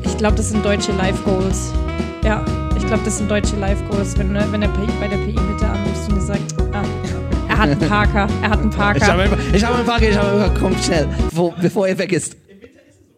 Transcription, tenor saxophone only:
0, 0, Header, 1, 2, 480
1, 0, Start_track
1, 0, Key_signature, 5, "major"
1, 0, Tempo, 484262
1, 1490, Time_signature, 4, 2, 24, 8
1, 11196, End_track
2, 0, Start_track
2, 0, Title_t, "Tenor saxophone"
2, 0, Program_c, 0, 66
2, 538, Note_on_c, 0, 66, 103
2, 780, Note_on_c, 0, 65, 106
2, 795, Note_off_c, 0, 66, 0
2, 1024, Note_on_c, 0, 63, 89
2, 1039, Note_off_c, 0, 65, 0
2, 1421, Note_off_c, 0, 63, 0
2, 1427, Note_on_c, 0, 64, 72
2, 1498, Note_on_c, 0, 63, 98
2, 1512, Note_off_c, 0, 64, 0
2, 1853, Note_off_c, 0, 63, 0
2, 1862, Note_on_c, 0, 64, 104
2, 2202, Note_on_c, 0, 63, 103
2, 2217, Note_off_c, 0, 64, 0
2, 2789, Note_off_c, 0, 63, 0
2, 2795, Note_on_c, 0, 66, 109
2, 3145, Note_on_c, 0, 61, 93
2, 3160, Note_off_c, 0, 66, 0
2, 3401, Note_on_c, 0, 63, 96
2, 3416, Note_off_c, 0, 61, 0
2, 3514, Note_on_c, 0, 64, 98
2, 3529, Note_off_c, 0, 63, 0
2, 3874, Note_on_c, 0, 63, 91
2, 3889, Note_off_c, 0, 64, 0
2, 3986, Note_on_c, 0, 61, 85
2, 4000, Note_off_c, 0, 63, 0
2, 4332, Note_off_c, 0, 61, 0
2, 4338, Note_on_c, 0, 63, 90
2, 4576, Note_off_c, 0, 63, 0
2, 4584, Note_on_c, 0, 65, 97
2, 4820, Note_on_c, 0, 66, 101
2, 4835, Note_off_c, 0, 65, 0
2, 5195, Note_off_c, 0, 66, 0
2, 5310, Note_on_c, 0, 63, 96
2, 5655, Note_off_c, 0, 63, 0
2, 5687, Note_on_c, 0, 64, 101
2, 6024, Note_off_c, 0, 64, 0
2, 6043, Note_on_c, 0, 63, 75
2, 6356, Note_off_c, 0, 63, 0
2, 6664, Note_on_c, 0, 66, 84
2, 7017, Note_on_c, 0, 61, 83
2, 7031, Note_off_c, 0, 66, 0
2, 7267, Note_on_c, 0, 63, 94
2, 7282, Note_off_c, 0, 61, 0
2, 7387, Note_on_c, 0, 64, 84
2, 7402, Note_off_c, 0, 63, 0
2, 7753, Note_on_c, 0, 63, 85
2, 7768, Note_off_c, 0, 64, 0
2, 7860, Note_on_c, 0, 65, 92
2, 7875, Note_off_c, 0, 63, 0
2, 8218, Note_off_c, 0, 65, 0
2, 8224, Note_on_c, 0, 66, 88
2, 8466, Note_on_c, 0, 63, 84
2, 8481, Note_off_c, 0, 66, 0
2, 8698, Note_off_c, 0, 63, 0
2, 8704, Note_on_c, 0, 61, 91
2, 9036, Note_off_c, 0, 61, 0
2, 9186, Note_on_c, 0, 68, 100
2, 9517, Note_off_c, 0, 68, 0
2, 9563, Note_on_c, 0, 70, 109
2, 9886, Note_off_c, 0, 70, 0
2, 9922, Note_on_c, 0, 70, 107
2, 10407, Note_on_c, 0, 68, 95
2, 10422, Note_off_c, 0, 70, 0
2, 10632, Note_off_c, 0, 68, 0
2, 10639, Note_on_c, 0, 66, 102
2, 10883, Note_on_c, 0, 64, 85
2, 10897, Note_off_c, 0, 66, 0
2, 11109, Note_off_c, 0, 64, 0
2, 11123, Note_on_c, 0, 63, 93
2, 11196, Note_off_c, 0, 63, 0
2, 11196, End_track
0, 0, End_of_file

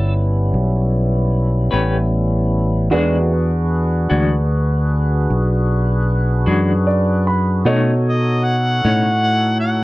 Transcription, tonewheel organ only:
0, 0, Header, 1, 2, 480
1, 0, Start_track
1, 0, Tempo, 791139
1, 1773, Time_signature, 12, 3, 24, 8
1, 5965, End_track
2, 0, Start_track
2, 0, Title_t, "Tonewheel organ"
2, 0, Program_c, 0, 16
2, 0, Note_on_c, 0, 55, 66
2, 0, Note_on_c, 0, 59, 68
2, 0, Note_on_c, 0, 61, 61
2, 0, Note_on_c, 0, 64, 68
2, 1753, Note_off_c, 0, 61, 0
2, 1755, Note_off_c, 0, 55, 0
2, 1755, Note_off_c, 0, 64, 0
2, 1756, Note_off_c, 0, 59, 0
2, 1779, Note_on_c, 0, 63, 61
2, 1783, Note_on_c, 0, 57, 57
2, 1786, Note_on_c, 0, 66, 58
2, 1787, Note_on_c, 0, 60, 60
2, 2016, Note_off_c, 0, 63, 0
2, 2018, Note_off_c, 0, 57, 0
2, 2019, Note_on_c, 0, 62, 62
2, 2020, Note_off_c, 0, 60, 0
2, 2020, Note_off_c, 0, 66, 0
2, 2022, Note_on_c, 0, 71, 62
2, 2025, Note_on_c, 0, 68, 66
2, 2030, Note_on_c, 0, 66, 67
2, 4634, Note_off_c, 0, 62, 0
2, 4636, Note_off_c, 0, 71, 0
2, 4637, Note_off_c, 0, 68, 0
2, 4639, Note_off_c, 0, 66, 0
2, 4649, Note_on_c, 0, 63, 60
2, 4649, Note_on_c, 0, 66, 56
2, 4652, Note_on_c, 0, 69, 56
2, 4658, Note_on_c, 0, 73, 61
2, 5965, Note_off_c, 0, 63, 0
2, 5965, Note_off_c, 0, 66, 0
2, 5965, Note_off_c, 0, 69, 0
2, 5965, Note_off_c, 0, 73, 0
2, 5965, End_track
0, 0, End_of_file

